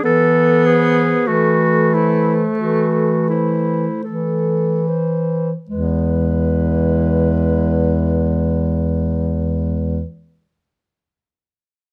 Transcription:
X:1
M:4/4
L:1/8
Q:1/4=38
K:E
V:1 name="Clarinet"
A =c A c A c A c | B8 |]
V:2 name="Clarinet"
A G F E F E A z | G,8 |]
V:3 name="Alto saxophone"
B,2 A,4- A, z | E,8 |]
V:4 name="Bass clarinet" clef=bass
E,2 E,2 E,2 E,2 | E,,8 |]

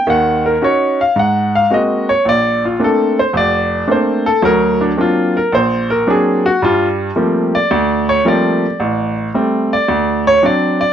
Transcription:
X:1
M:4/4
L:1/16
Q:"Swing" 1/4=110
K:Gm
V:1 name="Grand piano"
_g2 B2 _d2 f2 g2 f2 e2 ^c2 | d2 F2 A2 c2 d4 c2 A2 | ^A2 D2 F2 A2 c2 A2 _A2 ^F2 | F2 z4 d4 ^c2 d4- |
d2 z4 d4 ^c2 d3 z |]
V:2 name="Grand piano"
[E,,E,]4 [_DE_G]2 z2 _A,,4 [_A,B,CG]2 z2 | B,,,4 [A,B,CD]2 z2 F,,,4 [A,B,CD]2 z2 | [D,,^F,]4 [F,^A,CD]2 z2 ^A,,,4 [F,A,CD]2 z2 | [G,,G,]4 [F,G,A,B,C]2 z2 D,,4 [F,G,A,B,C]2 z2 |
A,,,4 [G,A,C]2 z2 D,,4 [^F,CD]2 d2 |]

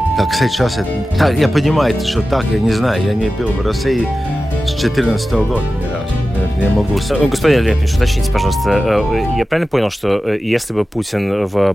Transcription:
X:1
M:4/4
L:1/8
Q:"Swing" 1/4=229
K:Cmix
V:1 name="Bansuri"
a3 z g f3 | ^d f2 =d ^d =d2 e- | e z6 z | z6 g2 |
f e2 d4 c | =B A2 B d2 z f | e4 z4 | z6 z b- |
b3 z a g3 |]
V:2 name="Steel-string acoustic guitar"
[F,C_EA] z [F,CEA] z [F,CEA] z [F,CEA] z | [^F,C^DA] z [F,CDA] z [F,CDA] z [F,CDA] z | [C,G,B,EG] z [C,G,B,EG] z [C,G,B,EG] z [C,G,B,EG] z | [^E,G,^CGA] z [E,G,CGA] z [E,G,CGA] z [E,G,CGA] z |
[D,F,CDA] z [D,F,CDA] z [D,F,CDA] z [D,F,CDA] z | [D,F,=B,DG] z [D,F,B,DG] z [D,F,B,DG] z [D,F,B,DG] z | [C,G,B,EG] z [C,G,B,EG] z [C,G,B,EG] z [C,G,B,EG] z | [D,F,CDA] z [D,F,CDA] z [D,F,=B,DG] z [D,F,B,DG] z |
z8 |]
V:3 name="Steel-string acoustic guitar"
[F,C_EA] z [F,CEA] z [F,CEA] z [F,CEA] z | [C,^F,A,^D^F] z [C,F,A,DF] z [C,F,A,DF] z [C,F,A,DF] z | [C,G,B,EG] z [C,G,B,EG] z [C,G,B,EG] z [C,G,B,EG] z | [^E,G,^CGA] z [E,G,CGA] z [E,G,CGA] z [E,G,CGA] z |
[D,F,CDA] z [D,F,CDA] z [D,F,CDA] z [D,F,CDA] z | [D,F,=B,DG] z [D,F,B,DG] z [D,F,B,DG] z [D,F,B,DG] z | [C,G,B,EG] z [C,G,B,EG] z [C,G,B,EG] z [C,G,B,EG] z | [D,F,CDA] z [D,F,CDA] z [D,F,=B,DG] z [D,F,B,DG] z |
[C,G,B,EG] z [C,G,B,EG] z [C,G,B,EG] z [C,G,B,EG] z |]
V:4 name="Upright bass" clef=bass
F,,4 C,,4 | ^F,,4 C,,4 | C,,4 G,,4 | A,,,2 B,,,2 ^B,,,2 ^C,,2 |
D,,2 C,,2 B,,,2 A,,,2 | G,,,2 G,,,2 A,,,2 =B,,,2 | C,,4 G,,,4 | D,,4 G,,,4 |
C,,4 G,,,4 |]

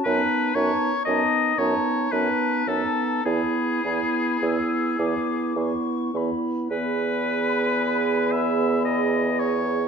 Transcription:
X:1
M:3/4
L:1/8
Q:1/4=55
K:Emix
V:1 name="Flute"
a a a a a a | b b e' d' c' b | [K:E] b6 |]
V:2 name="Oboe"
B c ^d c B A | G4 z2 | [K:E] B3 e d c |]
V:3 name="Clarinet"
^D D D D D D | E E E E E E | [K:E] G6 |]
V:4 name="French horn"
B, B, B, B, B, B, | B, B, B, B, B, B, | [K:E] B,6 |]
V:5 name="Bassoon" clef=bass
F,, F,, F,, F,, F,, F,, | E,, E,, E,, E,, E,, E,, | [K:E] E,,6 |]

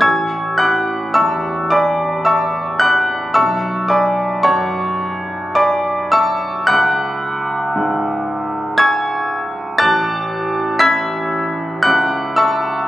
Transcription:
X:1
M:3/4
L:1/8
Q:1/4=56
K:A
V:1 name="Grand piano"
[gc'e'g'] [fbd'f'] [eac'e'] [dgbd'] [eac'e'] [fbd'f'] | [eac'e'] [dgbd'] [cfac']2 [dgbd'] [eac'e'] | [fbd'f']4 [gc'e'g']2 | [ad'f'a']2 [be'g'b']2 [fbd'f'] [eac'e'] |]
V:2 name="Grand piano" clef=bass
A,,,2 E,,4 | B,,,2 F,,4 | C,,2 G,,4 | A,,,2 [CE]2 [C,,CE]2 |]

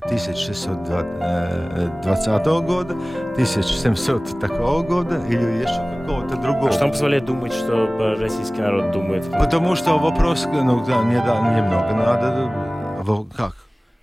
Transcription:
X:1
M:4/4
L:1/8
Q:1/4=112
K:F
V:1 name="Grand piano"
d3 c f3 e | d3 c B3 z | d3 c f3 e | d3 c A3 z |
[K:Ddor] d2 f2 a4 | b g f e d3 z |]
V:2 name="Grand piano"
F,, C, [CF] A, F,, C, [CF] A, | F,, C, [CE] G, F,, C, [CE] G, | F,, C, [CF] A, F,, C, [CF] A, | A,, F, [CF] A, A,, F, [CF] A, |
[K:Ddor] F,, C, [DF] C F,, C, [DF] C | G,, D, [DF] B, G,, D, [DF] B, |]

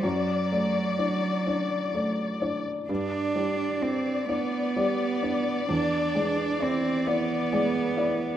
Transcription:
X:1
M:6/8
L:1/8
Q:3/8=43
K:G
V:1 name="Violin section"
d6 | d6- | d6 |]
V:2 name="Felt piano"
F,, [A,d] [Dd] [Dd] [A,d] [Dd] | G,, [G,d] [Dd] [Dd] [G,d] [Dd] | E,, [^G,d] [Ed] [Ed] [G,d] [Ed] |]
V:3 name="Cello"
F,4- F, z | D2 C B,3 | D2 C B,3 |]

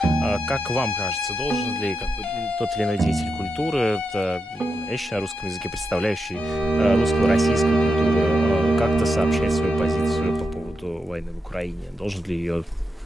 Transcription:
X:1
M:4/4
L:1/8
Q:1/4=38
K:Abdor
V:1 name="Violin"
a3 f g2 a2 | e8 |]
V:2 name="Violin"
z2 A2 z2 A2 | =G8 |]
V:3 name="Viola"
z2 C2 z2 C2 | B,8 |]
V:4 name="Cello" clef=bass
E,,2 z2 E,,2 z2 | E,,8 |]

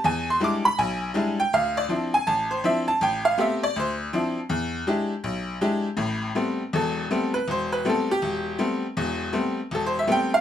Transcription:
X:1
M:4/4
L:1/8
Q:"Swing" 1/4=161
K:Am
V:1 name="Honky-tonk piano"
^g c' d' b g3 =g | f d z ^g a c e a | g f e d c z3 | z8 |
z4 A3 B | c B A G3 z2 | z4 (3A c e g f |]
V:2 name="Honky-tonk piano"
E,,2 [G,^G,DE] z B,,,2 [=G,^G,DE] z | D,,2 [F,CDE] z A,,,2 [F,CDE] z | A,,,2 [A,B,CG] z D,,2 [F,CDE] z | E,,2 [^G,DE=G] z B,,,2 [^G,DE=G] z |
[A,,,A,,]2 [G,A,B,C] z [E,,,E,,]2 [G,A,B,C] z | E,,,2 [G,A,B,C] z E,,,2 [G,A,B,C] z | [E,,,E,,]2 [G,A,B,C] z E,,,2 [G,A,B,C] z |]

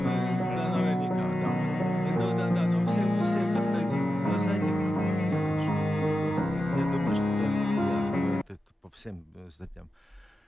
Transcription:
X:1
M:6/8
L:1/8
Q:3/8=57
K:Dbmix
V:1 name="Cello" clef=bass
G,2 G, E,3 | F,2 A,3 G,- | G,2 G, E,3 | F,2 A,3 G, |]
V:2 name="Upright piano" clef=bass
C, G, C, G, C, G, | B,, F, B,, F B,, D, | A,, E, A,, E, A,, E, | D,, D, A,, D, F D, |]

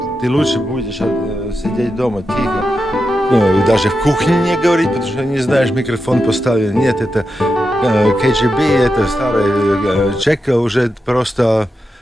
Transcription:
X:1
M:4/4
L:1/8
Q:1/4=188
K:G
V:1 name="Transistor combo organ"
z8 | z6 D F | G A B G2 A2 B | A6 z2 |
z8 | z6 D F | G A B A2 G G G | D6 z2 |]
V:2 name="Nylon-string guitar"
z2 [CEG] z3 [CEG] z | z2 [A,DF] z3 [A,DF] z | z2 [B,DG] z3 [B,DG] z | z2 [B,DG] z3 [B,DG] z |
z2 [CEG] z3 [CEG] z | z2 [DFA] z3 [DFA] z | z2 [DGB] z3 [DGB] z | z2 [DGB] z3 [DGB] z |]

